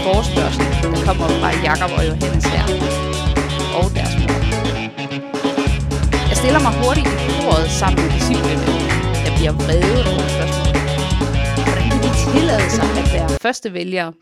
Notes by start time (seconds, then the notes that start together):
Already playing: E3 B3 C#4 G#4 C#5
0.03 closed hi-hat
0.12 C#2 B4, kick, closed hi-hat
0.26 F#3, closed hi-hat
0.36 snare, closed hi-hat
0.49 C#3, closed hi-hat
0.60 snare, clap, closed hi-hat
0.72 C#3, kick, closed hi-hat
0.83 B3 E4 C#5, closed hi-hat
0.95 G#3, snare, closed hi-hat
1.05 C#3, kick, closed hi-hat
1.19 snare, closed hi-hat
1.29 F#3 B3 E4 C#5, snare, closed hi-hat
1.42 snare, closed hi-hat
1.52 clap, closed hi-hat
1.65 closed hi-hat
1.75 C#3, closed hi-hat
1.88 C#3, closed hi-hat
1.98 D2 D3 F#4 C#5, kick, closed hi-hat
2.11 closed hi-hat
2.21 snare, closed hi-hat
2.34 kick, closed hi-hat
2.44 C#4, snare, clap, closed hi-hat
2.57 G#3, kick, closed hi-hat
2.67 F#3 D4 C#5, closed hi-hat
2.80 D3, snare, closed hi-hat
2.90 closed hi-hat
3.03 closed hi-hat
3.13 D4, closed hi-hat
3.26 D3, kick, closed hi-hat
3.36 snare, clap, closed hi-hat
3.49 D3, closed hi-hat
3.59 F#3, snare, closed hi-hat
3.72 closed hi-hat
3.82 A1, kick, closed hi-hat
3.96 C#3, closed hi-hat
4.05 closed hi-hat
4.18 A2, kick, closed hi-hat
4.29 snare, clap, closed hi-hat
4.42 A2, kick, closed hi-hat
4.52 A3 G#4 C#5, closed hi-hat
4.65 E3, snare, closed hi-hat
4.75 A2, swell
4.98 C#3
5.11 C#3
5.34 snare
5.44 E3, snare
5.57 C#3, snare
5.66 C#2 C#3 E3 B3 C#4 G#4 C#5, kick, closed hi-hat, impact
5.80 closed hi-hat
5.91 snare, closed hi-hat
6.03 kick, closed hi-hat
6.13 B3, snare, clap, closed hi-hat
6.26 F#3, kick, closed hi-hat
6.36 E3 B3 E4 C#5, closed hi-hat
6.49 C#3, snare, closed hi-hat
6.59 closed hi-hat
6.72 closed hi-hat
6.82 C#4, closed hi-hat
6.95 C#3, kick, closed hi-hat
7.05 snare, clap, closed hi-hat
7.18 C#3, closed hi-hat
7.28 E3, snare, closed hi-hat
7.41 closed hi-hat
7.51 C#2 B4, kick, closed hi-hat
7.64 F#3, closed hi-hat
7.75 closed hi-hat
7.87 C#3, kick, closed hi-hat
7.97 snare, clap, closed hi-hat
8.10 C#3, kick, closed hi-hat
8.20 B3 E4 C#5, closed hi-hat
8.33 G#3, snare, closed hi-hat
8.44 C#3, snare, closed hi-hat
8.57 snare, closed hi-hat
8.66 F#3 B3 E4 C#5, snare, closed hi-hat
8.80 snare, closed hi-hat
8.90 G#1, clap, closed hi-hat
9.03 G#1, closed hi-hat
9.13 C#3, closed hi-hat
9.26 C#3, closed hi-hat
9.36 D2 D3 F#4 C#5, kick, closed hi-hat
9.49 closed hi-hat
9.59 snare, closed hi-hat
9.72 kick, closed hi-hat
9.82 C#4, snare, clap, closed hi-hat
9.95 G#3, kick, closed hi-hat
10.05 F#3 D4 C#5, closed hi-hat
10.18 D3, snare, closed hi-hat
10.28 closed hi-hat
10.42 closed hi-hat
10.52 D4, closed hi-hat
10.65 D3, kick, closed hi-hat
10.75 snare, clap, closed hi-hat
10.87 D3, closed hi-hat
10.98 F#3, snare, closed hi-hat
11.10 kick, closed hi-hat
11.20 A1 E3 A3 G#4 C#5, snare, closed hi-hat
11.33 C#3, kick, closed hi-hat
11.45 closed hi-hat
11.57 A2, snare, closed hi-hat
11.67 snare, clap, closed hi-hat
11.80 A2, kick, closed hi-hat
11.90 A3 G#4 C#5, closed hi-hat
12.03 E3, snare, closed hi-hat
12.13 A2, kick, closed hi-hat
12.26 snare, closed hi-hat
12.36 E3, snare, closed hi-hat
12.49 snare, closed hi-hat
12.59 E1, clap, closed hi-hat
12.72 A3 G#4 C#5, closed hi-hat
12.82 C#2 G#2, snare, closed hi-hat
12.95 C#3, snare, closed hi-hat
13.05 C#2 C#3 B3, kick, closed hi-hat
13.18 closed hi-hat
13.28 snare, closed hi-hat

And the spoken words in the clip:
forespørgsel, der kommer fra Jakob og Johannes her. Og deres mor. Jeg stiller mig hurtigt i koret sammen med disciplene, der bliver vrede over spørgsmålet. Hvordan kan de tillade sig at være førstevælgere